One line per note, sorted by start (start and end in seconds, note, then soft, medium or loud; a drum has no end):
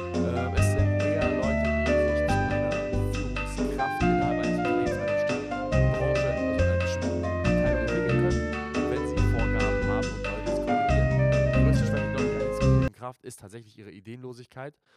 0.00 0.52 F2 medium
0.00 0.34 F4 medium
0.13 0.56 F3 soft
0.13 0.56 G#3 soft
0.13 0.56 C4 soft
0.13 0.57 F4 soft
0.13 low timbale medium
0.13 maracas medium
0.35 0.77 G4 medium
0.35 0.46 F5 medium
0.35 maracas soft
0.56 0.77 G2 medium
0.56 0.98 B2 medium
0.56 0.98 D3 medium
0.56 0.99 G3 medium
0.56 0.99 B3 medium
0.56 1.00 G4 medium
0.56 0.87 D#5 medium
0.56 high timbale medium
0.56 maracas medium
0.78 1.22 G2 medium
0.78 1.20 D4 medium
0.78 maracas soft
0.86 1.17 D5 medium
0.99 1.20 D3 medium
0.99 1.20 G3 soft
0.99 1.20 B3 soft
0.99 1.20 G4 medium
0.99 high timbale medium
0.99 low timbale medium
0.99 maracas medium
1.15 1.46 D#5 medium
1.21 1.41 D#2 medium
1.21 1.41 D3 medium
1.21 1.42 G3 medium
1.21 1.42 B3 medium
1.21 1.63 D4 medium
1.21 1.42 G4 medium
1.21 high timbale medium
1.21 maracas soft
1.42 2.24 D2 medium
1.42 1.86 E5 medium
1.42 muted nylon-string guitar stroke medium
1.42 maracas medium
1.64 2.06 F#4 medium
1.64 high timbale medium
1.64 maracas soft
1.84 2.26 D3 soft
1.84 2.27 A3 soft
1.84 2.28 D4 soft
1.84 2.28 F#4 soft
1.84 2.26 D5 medium
1.84 high timbale medium
1.84 low timbale medium
1.84 maracas medium
2.07 2.28 B4 medium
2.07 maracas soft
2.27 2.49 G1 loud
2.27 2.70 B2 medium
2.27 2.69 D3 medium
2.27 2.70 G3 medium
2.27 2.71 B3 medium
2.27 2.70 B3 medium
2.27 2.71 G4 medium
2.27 2.49 G5 medium
2.27 high timbale medium
2.27 maracas medium
2.50 2.91 G1 medium
2.50 2.90 D5 medium
2.50 high timbale medium
2.50 maracas soft
2.70 2.92 D3 soft
2.70 2.92 G3 medium
2.70 2.92 B3 soft
2.70 2.92 G4 medium
2.70 2.91 G4 soft
2.70 high timbale medium
2.70 low timbale medium
2.70 maracas medium
2.92 3.75 G1 medium
2.92 3.13 D3 medium
2.92 3.14 G3 soft
2.92 3.14 B3 medium
2.92 3.13 G4 medium
2.92 3.35 B4 medium
2.92 maracas soft
3.14 muted nylon-string guitar stroke medium
3.14 high timbale medium
3.14 maracas medium
3.35 3.78 D4 medium
3.35 high timbale medium
3.35 maracas soft
3.56 3.99 D3 soft
3.56 3.99 G3 soft
3.56 4.00 B3 soft
3.56 4.00 G4 medium
3.56 low timbale medium
3.56 maracas medium
3.78 4.20 F4 medium
3.78 3.99 G5 medium
3.78 maracas soft
3.99 4.21 A#1 medium
3.99 4.41 F3 medium
3.99 4.42 A#3 medium
3.99 4.43 D4 medium
3.99 4.43 F4 medium
3.99 4.28 F5 loud
3.99 high timbale medium
3.99 maracas medium
4.21 4.64 A#1 medium
4.21 4.63 D4 medium
4.21 maracas soft
4.31 4.57 D#5 medium
4.42 4.64 F3 soft
4.42 4.64 A#3 soft
4.42 4.64 D4 medium
4.42 4.63 F4 medium
4.42 high timbale medium
4.42 low timbale medium
4.42 maracas medium
4.58 4.87 F5 medium
4.64 4.85 G#1 medium
4.64 4.86 A#3 soft
4.64 5.07 B3 medium
4.64 4.86 D4 medium
4.64 4.85 F4 medium
4.64 high timbale medium
4.64 maracas soft
4.86 5.68 G1 medium
4.86 4.93 D5 medium
4.86 muted nylon-string guitar stroke medium
4.86 maracas medium
4.92 5.01 C5 medium
4.99 5.29 D5 medium
5.08 5.50 D4 medium
5.08 high timbale medium
5.08 maracas soft
5.29 5.71 D3 medium
5.29 5.72 G3 soft
5.29 5.72 B3 medium
5.29 5.73 G4 soft
5.29 high timbale medium
5.29 low timbale medium
5.29 maracas medium
5.51 5.72 C5 medium
5.51 5.61 F5 medium
5.51 maracas soft
5.72 5.93 C2 medium
5.72 6.15 C3 medium
5.72 6.14 D#3 medium
5.72 6.15 G3 medium
5.72 6.14 C4 medium
5.72 6.15 C4 medium
5.72 6.16 G4 medium
5.72 5.99 D#5 medium
5.72 high timbale medium
5.72 maracas medium
5.94 high timbale medium
5.94 maracas soft
6.01 6.32 D5 medium
6.15 6.36 D#3 soft
6.15 6.36 G3 soft
6.15 6.36 C4 soft
6.15 6.36 G4 medium
6.15 6.35 G4 medium
6.15 high timbale medium
6.15 low timbale medium
6.15 maracas medium
6.31 6.61 D#5 medium
6.36 6.57 D#2 medium
6.36 6.57 D#3 soft
6.36 6.58 G3 medium
6.36 6.58 C4 medium
6.36 6.57 G4 medium
6.36 6.79 C5 medium
6.36 maracas soft
6.58 7.41 F2 medium
6.58 7.02 C5 medium
6.58 muted nylon-string guitar stroke medium
6.58 high timbale medium
6.58 maracas medium
6.80 7.22 D#4 medium
6.80 high timbale medium
6.80 maracas soft
7.01 7.44 D#3 soft
7.01 7.44 A3 soft
7.01 7.44 C4 soft
7.01 7.45 F4 medium
7.01 low timbale medium
7.01 maracas medium
7.23 7.65 F4 medium
7.23 7.46 D#5 medium
7.23 maracas soft
7.44 7.65 A#1 loud
7.44 7.86 F3 medium
7.44 7.87 A#3 medium
7.44 7.87 D4 medium
7.44 7.88 F4 medium
7.44 7.75 D5 medium
7.44 high timbale medium
7.44 maracas medium
7.65 8.08 A#1 medium
7.65 8.08 D4 medium
7.65 maracas soft
7.73 7.89 C5 medium
7.87 8.08 F3 soft
7.87 8.09 A#3 medium
7.87 8.09 D4 soft
7.87 8.08 F4 soft
7.87 8.12 A#4 medium
7.87 high timbale medium
7.87 low timbale medium
7.87 maracas medium
8.08 8.29 C2 medium
8.08 8.31 A#3 medium
8.08 8.51 D4 medium
8.08 8.30 D4 medium
8.08 8.30 F4 medium
8.08 8.95 A4 medium
8.08 high timbale medium
8.08 maracas soft
8.30 9.13 D2 medium
8.30 muted nylon-string guitar stroke medium
8.30 maracas medium
8.52 8.94 F#4 medium
8.52 high timbale medium
8.52 maracas soft
8.74 9.16 D3 soft
8.74 9.16 A3 medium
8.74 9.17 D4 medium
8.74 9.17 F#4 medium
8.74 high timbale medium
8.74 low timbale medium
8.74 maracas medium
8.96 9.05 A4 medium
8.96 9.16 B4 medium
8.96 maracas soft
9.17 9.37 G1 loud
9.17 9.59 B2 medium
9.17 9.58 D3 medium
9.17 9.59 G3 medium
9.17 9.59 B3 medium
9.17 9.60 B3 medium
9.17 9.60 G4 medium
9.17 10.43 B4 medium
9.17 high timbale medium
9.17 maracas medium
9.38 9.79 G1 medium
9.38 high timbale medium
9.38 maracas soft
9.59 9.80 D3 medium
9.59 9.81 G3 medium
9.59 9.81 B3 soft
9.59 9.81 G4 medium
9.59 9.80 G4 medium
9.59 high timbale medium
9.59 low timbale medium
9.59 maracas medium
9.81 10.63 G1 medium
9.81 10.01 D3 soft
9.81 10.02 G3 medium
9.81 10.02 B3 medium
9.81 10.02 G4 medium
9.81 10.23 B4 medium
9.81 maracas soft
10.02 muted nylon-string guitar stroke medium
10.02 high timbale medium
10.02 maracas medium
10.24 10.66 D4 medium
10.24 high timbale medium
10.24 maracas soft
10.45 10.88 D3 soft
10.45 10.88 G3 soft
10.45 10.89 B3 medium
10.45 10.89 G4 medium
10.45 high timbale medium
10.45 maracas medium
10.67 10.89 G4 medium
10.67 10.92 F5 loud
10.67 low timbale medium
10.67 maracas soft
10.87 11.09 C2 medium
10.87 11.30 C3 medium
10.87 11.30 D#3 medium
10.87 11.31 A#3 medium
10.87 11.31 C4 medium
10.87 11.32 G4 medium
10.87 11.18 D#5 medium
10.87 high timbale medium
10.87 maracas medium
11.10 11.51 C2 medium
11.10 11.52 D#4 medium
11.10 maracas soft
11.18 11.45 D5 medium
11.31 11.52 D#3 medium
11.31 11.53 A#3 soft
11.31 11.52 C4 soft
11.31 11.51 G4 medium
11.31 high timbale medium
11.31 low timbale medium
11.31 maracas medium
11.46 11.76 D#5 medium
11.52 11.74 C2 medium
11.52 11.74 D#3 medium
11.52 11.74 A#3 medium
11.52 11.74 C4 medium
11.52 11.95 C4 medium
11.52 11.74 G4 medium
11.52 high timbale medium
11.52 maracas soft
11.74 12.57 G#1 loud
11.74 11.84 C5 medium
11.74 muted nylon-string guitar stroke soft
11.74 maracas medium
11.83 11.90 A#4 medium
11.89 12.18 C5 medium
11.97 12.38 D#4 medium
11.97 high timbale medium
11.97 maracas soft
12.18 12.60 D#3 soft
12.18 12.60 G#3 soft
12.18 12.61 C4 soft
12.18 12.63 G#4 medium
12.18 12.61 G#4 medium
12.18 high timbale medium
12.18 low timbale medium
12.18 maracas medium
12.40 12.60 C5 medium
12.40 maracas soft
12.61 12.81 C2 loud
12.61 12.88 C3 medium
12.61 12.88 E3 medium
12.61 12.88 G3 medium
12.61 12.88 C4 medium
12.61 12.88 E4 medium
12.61 12.82 G4 medium
12.61 high timbale medium
12.61 maracas medium
12.82 12.88 C2 medium
12.82 12.88 C5 medium
12.82 high timbale medium
12.82 maracas soft